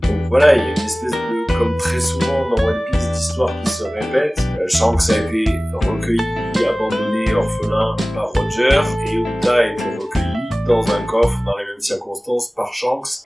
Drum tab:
HH |x-x-x-x-x-x-x-x-|x-x-x-x-x-x-x-x-|x-x-x-x-x-x-x-x-|x-x-x-x-x-x-x-x-|
TB |----x-------x---|----x-------x---|----x-------x---|----x-------x---|
SD |----o-------o---|----o-------o---|----o-------o---|----o--o----o---|
BD |o-------o-----o-|o-------o-----o-|o-------o-----o-|o-------o-----o-|